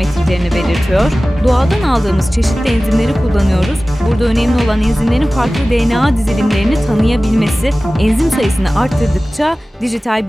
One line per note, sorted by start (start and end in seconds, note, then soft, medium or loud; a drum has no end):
0.00 0.11 D3 medium
0.00 1.19 A3 medium
0.00 1.19 D4 medium
0.00 1.22 C5 medium
0.00 open hi-hat loud
0.16 0.33 D2 medium
0.16 0.22 F4 medium
0.16 mid tom medium
0.27 kick loud
0.27 ride medium
0.40 0.57 F2 medium
0.40 snare soft
0.40 clap soft
0.51 0.65 A3 medium
0.51 0.65 D4 medium
0.51 0.66 F4 medium
0.51 0.65 D5 medium
0.51 snare medium
0.51 open hi-hat loud
0.64 0.72 D2 medium
0.64 0.73 A3 medium
0.64 snare medium
0.75 kick loud
0.75 clap loud
0.75 high tom medium
0.75 ride medium
0.88 0.96 D2 medium
0.88 mid tom medium
0.88 high tom medium
0.99 1.08 D1 loud
0.99 1.06 D3 medium
0.99 snare medium
0.99 open hi-hat loud
0.99 mid tom medium
1.12 1.20 D2 loud
1.12 1.18 C3 medium
1.12 snare medium
1.12 mid tom medium
1.23 1.78 D2 medium
1.23 1.30 D3 medium
1.23 1.44 A3 medium
1.23 1.44 D4 medium
1.23 1.44 D5 loud
1.23 kick loud
1.36 1.40 D3 medium
1.47 1.62 C3 medium
1.47 open hi-hat loud
1.60 1.73 F3 loud
1.60 snare medium
1.60 mid tom medium
1.71 1.86 D2 medium
1.71 kick loud
1.71 clap loud
1.84 1.88 F3 medium
1.95 2.03 D3 medium
1.95 open hi-hat loud
2.08 2.50 D2 medium
2.08 2.14 F4 medium
2.08 mid tom medium
2.19 kick loud
2.43 2.54 C3 medium
2.43 2.64 A3 medium
2.43 2.64 D4 medium
2.43 2.64 D5 medium
2.43 snare medium
2.43 open hi-hat loud
2.56 2.64 A1 loud
2.56 2.62 C4 loud
2.67 kick loud
2.67 clap loud
2.80 2.90 A3 medium
2.80 2.90 D4 medium
2.80 2.90 D5 medium
2.80 snare medium
2.91 3.02 D3 medium
2.91 3.12 A3 medium
2.91 3.12 D4 medium
2.91 3.12 D5 loud
2.91 open hi-hat loud
3.04 3.12 F2 loud
3.04 3.10 D3 medium
3.15 3.70 D2 loud
3.15 3.23 D3 medium
3.15 3.36 A3 medium
3.15 3.36 D4 medium
3.15 3.36 E5 medium
3.15 kick loud
3.28 3.32 D3 medium
3.39 3.54 C3 medium
3.39 open hi-hat loud
3.52 3.65 F3 loud
3.52 mid tom medium
3.63 3.78 D2 medium
3.63 kick loud
3.63 clap loud
3.76 3.80 F3 medium
3.87 3.95 D3 medium
3.87 open hi-hat loud
4.00 4.17 D2 medium
4.00 4.06 F4 medium
4.00 mid tom medium
4.11 kick loud
4.24 4.41 F2 medium
4.24 snare soft
4.24 clap soft
4.35 4.46 C3 medium
4.35 4.49 A3 medium
4.35 4.49 D4 medium
4.35 4.49 D5 medium
4.35 open hi-hat loud
4.48 4.56 D2 medium
4.48 4.54 C4 loud
4.59 kick loud
4.59 clap loud
4.83 5.01 D1 medium
4.83 4.94 D3 medium
4.83 open hi-hat loud
4.96 5.02 D3 medium
5.07 5.15 D3 medium
5.07 5.28 A3 medium
5.07 5.28 D4 medium
5.07 5.28 D5 loud
5.07 kick loud
5.20 5.24 D3 medium
5.31 5.46 C3 medium
5.31 open hi-hat loud
5.44 5.57 F3 loud
5.44 snare medium
5.44 mid tom medium
5.55 5.70 D2 medium
5.55 kick loud
5.55 clap loud
5.68 5.72 F3 medium
5.79 5.86 D3 medium
5.79 open hi-hat loud
5.92 5.98 F4 medium
5.92 mid tom medium
6.03 kick loud
6.27 6.38 C3 medium
6.27 6.48 A3 medium
6.27 6.48 D4 medium
6.27 6.48 D5 medium
6.27 snare medium
6.27 open hi-hat loud
6.40 6.46 C4 loud
6.51 kick loud
6.51 clap loud
6.64 6.74 A3 medium
6.64 6.74 D4 medium
6.64 6.74 D5 medium
6.64 snare medium
6.75 6.86 D3 medium
6.75 6.96 A3 medium
6.75 6.96 D4 medium
6.75 6.96 D5 loud
6.75 open hi-hat loud
6.88 6.94 D3 medium
6.99 7.06 D3 medium
6.99 7.20 A3 medium
6.99 7.20 D4 medium
6.99 7.20 E5 medium
6.99 kick loud
7.12 7.16 D3 medium
7.23 7.38 C3 medium
7.23 open hi-hat loud
7.36 7.49 F3 loud
7.36 mid tom medium
7.47 7.62 D2 medium
7.47 kick loud
7.47 clap loud
7.60 7.64 F3 medium
7.71 7.78 D3 medium
7.71 open hi-hat loud
7.84 7.90 F4 medium
7.84 mid tom medium
7.95 kick loud
8.08 snare soft
8.08 clap soft
8.19 8.30 C3 medium
8.19 open hi-hat loud
8.32 8.38 C4 loud
8.32 snare medium
8.43 kick loud
8.43 clap loud
8.67 8.78 D3 medium
8.67 open hi-hat loud
8.80 8.86 D3 medium
8.91 9.14 D2 medium
8.91 9.14 D3 medium
8.91 9.10 A3 medium
8.91 9.10 D4 medium
8.91 9.10 D5 loud
8.91 kick loud
8.91 crash medium